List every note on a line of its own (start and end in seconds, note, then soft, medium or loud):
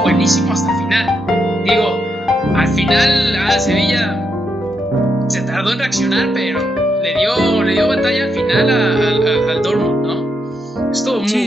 0.00 1.04 C5 medium
0.00 1.04 F5 medium
0.00 0.64 A5 loud
0.05 2.46 G2 medium
0.05 1.25 F3 medium
0.09 2.48 A#3 medium
0.09 2.49 C4 medium
0.68 1.05 A#5 medium
1.08 1.13 G5 medium
1.27 2.47 F3 soft
1.27 2.48 G3 soft
1.27 1.69 A4 medium
1.27 1.68 A#4 medium
1.27 1.67 F5 medium
1.69 2.45 A4 medium
1.69 2.45 A#4 medium
1.69 2.30 F5 medium
2.28 2.87 C5 medium
2.28 2.84 G5 medium
2.43 3.67 D2 soft
2.43 3.68 G#2 soft
2.50 3.67 F3 soft
2.54 3.72 C4 medium
2.88 3.66 G#4 medium
2.88 3.66 C5 medium
2.88 3.51 F5 medium
3.49 4.60 B4 soft
3.49 4.69 D5 soft
3.49 4.69 G5 medium
3.67 4.92 G2 soft
3.67 4.93 F3 soft
3.67 4.94 B3 soft
3.72 4.94 D#4 soft
4.32 4.61 F4 soft
4.47 4.74 G4 soft
4.61 4.81 B4 soft
4.78 5.00 D5 soft
4.91 7.36 C3 medium
4.91 5.92 G3 soft
4.91 7.37 A#3 soft
4.96 7.38 D#4 medium
5.94 7.36 G3 soft
5.94 7.37 C4 soft
6.16 6.55 A#4 medium
6.55 6.75 C5 medium
6.77 7.16 D5 medium
7.15 7.36 D#5 medium
7.35 8.56 F#2 medium
7.35 8.56 F#3 soft
7.35 8.53 A3 soft
7.35 8.56 E4 medium
7.35 7.77 E5 medium
7.77 7.96 D#5 medium
7.97 8.35 C#5 medium
8.37 8.56 B4 medium
8.53 9.74 B2 medium
8.53 9.75 A3 medium
8.53 9.76 C#4 medium
8.53 8.95 A4 medium
8.58 9.76 D#4 medium
8.95 9.15 G#4 medium
9.17 9.36 A4 medium
9.35 9.55 B4 medium
9.56 10.46 G#4 medium
9.70 11.24 C#3 medium
9.70 10.74 A#3 soft
9.78 10.77 D#4 soft
9.78 11.24 F4 medium
10.76 11.24 A#3 soft
10.76 11.24 C#4 soft
10.76 11.24 D#4 soft